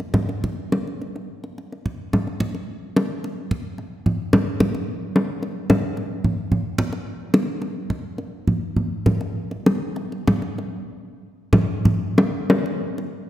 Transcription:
0.14 kendang high, kendang low
0.29 kendang slap
0.44 kendang low
0.72 kendang slap, kendang high
0.87 kendang slap
1.01 kendang slap
1.16 kendang slap
1.44 kendang slap
1.58 kendang slap
1.72 kendang slap
1.86 kendang low
2.13 kendang slap, kendang high, kendang low
2.27 kendang slap
2.40 kendang low
2.55 kendang slap
2.96 kendang high
3.24 kendang slap
3.51 kendang slap, kendang low
3.78 kendang slap
4.06 kendang low
4.33 kendang high, kendang low
4.60 kendang high, kendang low
4.75 kendang slap
5.16 kendang high
5.43 kendang slap
5.70 kendang slap, kendang high, kendang low
5.97 kendang slap
6.24 kendang low
6.52 kendang low
6.78 kendang low
6.93 kendang slap
7.34 kendang high
7.62 kendang slap
7.90 kendang slap, kendang low
8.18 kendang slap
8.48 kendang low
8.76 kendang low
9.06 kendang high, kendang low
9.21 kendang slap
9.51 kendang slap
9.66 kendang high
9.96 kendang slap
10.12 kendang slap
10.28 kendang slap, kendang high, kendang low
10.42 kendang slap
10.58 kendang slap
11.53 kendang high, kendang low
11.85 kendang low
12.18 kendang high
12.50 kendang high
12.66 kendang slap
12.98 kendang slap

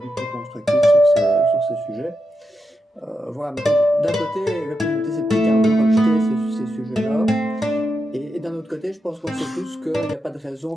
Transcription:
Already playing: B4
0.17 C5
0.67 D5
0.83 D5
1.16 E5
3.57 C5
3.65 D5
4.08 C5
4.14 B4
4.47 A4
4.80 E4
5.30 A3
5.64 A3
5.97 B3
6.96 A3
7.28 C4
7.62 D4
9.27 C4
9.95 D4
10.03 D4
10.09 D4

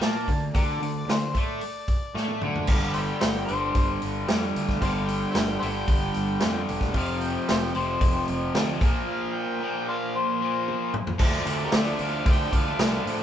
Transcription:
0.01 A#2 A#3 A5, snare, open hi-hat
0.27 D2 D3, kick, open hi-hat
0.55 D2 D3 G4 A#4 D5, kick, open hi-hat
0.80 D2 D3, open hi-hat
0.98 D5
1.07 D2, snare, open hi-hat
1.11 D3 C5
1.34 A2 A3, kick, open hi-hat
1.39 D5
1.61 open hi-hat
1.88 kick, open hi-hat
2.14 A2 A3, snare
2.28 high tom
2.41 D2 D3, mid tom
2.55 floor tom
2.67 G1 G2 D3 F5, kick, crash
2.72 G3
2.93 C5 E5 G5, open hi-hat
3.20 G1 C5 E5 G5, snare, open hi-hat
3.45 G3 C5, open hi-hat
3.50 G1 G2 D3
3.75 G1, kick, open hi-hat
4.02 G1, open hi-hat
4.28 F2 G2 D3, snare, open hi-hat
4.32 G3
4.56 D2, open hi-hat
4.69 kick, snare
4.81 G1 G2 D3 C5 D5 F5, kick, open hi-hat
4.87 G3
5.07 G5, open hi-hat
5.31 G1 C5 E5 G5, snare, open hi-hat
5.59 G1 G3 C5 E5 G5, open hi-hat
5.63 G2 D3
5.88 G1, kick, open hi-hat
6.14 G1, open hi-hat
6.40 F2 G2 D3, snare, open hi-hat
6.45 G3
6.69 E1, open hi-hat
6.81 kick, snare
6.93 F1 F2 C3 F5, kick, open hi-hat
6.97 F3
7.21 G5, open hi-hat
7.48 F1 C5 E5 G5, snare, open hi-hat
7.75 F1 C3 F3 C5, open hi-hat
7.79 F2
8.01 F1, kick, open hi-hat
8.28 F1, open hi-hat
8.54 D2 F2 C3 F3, snare, open hi-hat
8.80 A#1 A#2 F3 A#3, kick, open hi-hat
9.09 F5
9.35 G5
9.62 A#2 F3 A#3
9.89 C5 D5 F5
10.17 C5
10.41 A#2 F3 A#3
10.68 high tom
10.94 mid tom
11.07 floor tom
11.19 D2 D3 F3 A3 D4, kick, crash
11.23 D5
11.45 D2 A3 D4, open hi-hat
11.50 F3
11.65 G4 A#4 D5
11.72 D2 D3 F3, snare, open hi-hat
11.77 A3 D4
11.99 D2 A3 D4, open hi-hat
12.03 F3 F5
12.26 D2 D3 F3 A3 D4, kick, open hi-hat
12.31 G5
12.51 D2 A3 D4, kick, open hi-hat
12.55 F3 F5
12.79 C2 D3 F3 A3 D4, snare, open hi-hat
13.05 A2 F3 A3 D4, open hi-hat

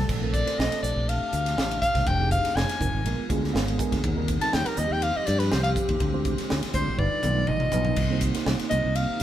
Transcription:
0.09 A#1 C3 A3 D4, kick, crash
0.20 A3 C4 D4 F4 A#4
0.32 D5, kick, hi-hat pedal, ride bell
0.46 A3 C4 D4 F4 C5, snare, ride bell
0.59 A#1 D#5, snare
0.72 snare, ride bell
0.83 A#1 D5, hi-hat pedal
0.96 A#1
1.09 F5, ride bell
1.22 muted fingered electric bass stroke
1.33 D2, hi-hat pedal, ride bell
1.46 snare, ride bell
1.57 A1, snare
1.71 ride bell
1.81 F5, kick, hi-hat pedal
1.95 C2, kick, snare, ride bell
2.07 F1 G5, kick, ride bell
2.18 C4 D#4 F4 G4 G#4
2.31 F5, kick, hi-hat pedal, ride bell
2.45 snare, ride bell
2.56 F1 G#5, snare
2.69 snare, ride bell
2.79 F1 G3 C4 D#4 F4 A#4, kick, hi-hat pedal
2.93 G#1
3.04 A#1 G#3 B3 D4 F4 A#4, ride bell
3.29 D2 G#3 B3 D4 F4 G#4, kick, hi-hat pedal, ride bell
3.44 snare
3.53 G#1 G#3 B3 D4 F4 A#4 F5, snare
3.68 ride bell
3.78 G#3 B3 D4 F4 A#4 G#5, kick, hi-hat pedal
3.92 D2, kick, snare, ride bell
4.04 D#2 F3 C4 G4, kick, ride bell
4.15 G3 C4 D#4 F4 A#4
4.28 kick, hi-hat pedal, ride bell
4.40 G3 C4 D#4 F4 A#4 A5, muted fingered electric bass stroke, snare, ride bell
4.53 D#2 G5, snare
4.66 A#4, muted fingered electric bass stroke, snare, ride bell
4.77 D#2 D#5, hi-hat pedal
4.91 D#2 G5
5.02 F5, ride bell
5.16 D#5, muted fingered electric bass stroke
5.27 G2 D5, hi-hat pedal, ride bell
5.39 B4, snare, ride bell
5.51 C2 C5, snare
5.63 F5, ride bell
5.76 kick, hi-hat pedal
5.89 D#2, kick, ride bell
6.00 D2, kick, ride bell
6.12 G#3 C4 D4 F4 C5
6.25 kick, hi-hat pedal, ride bell
6.38 snare, ride bell
6.50 D2, snare
6.63 muted fingered electric bass stroke, snare, ride bell
6.73 D2 G#3 C4 D4 F4 C5 D5, kick, hi-hat pedal
6.88 A1
6.97 G1 G3 D4 D#4 F4 B4 D5, kick
7.22 B1 G3 D4 D#4 F4 B4, hi-hat pedal, mid tom
7.46 A1 G3 D4 D#4 F4 D5 D#5, mid tom
7.60 mid tom
7.72 B1 G3 D4 D#4 F4 B4, floor tom, hi-hat pedal
7.85 floor tom
7.96 C2 C3 A#3 D#4, kick, ride bell, crash, muted conga
8.10 A#3 C4 D#4 G4 C5
8.21 kick, hi-hat pedal, ride bell
8.34 A#3 C4 D#4 G4 C5, snare, ride bell
8.46 C2, snare
8.59 snare, ride bell
8.70 C2 D#5, hi-hat pedal, high conga
8.85 C2
8.95 F5, ride bell, muted conga
9.10 muted fingered electric bass stroke

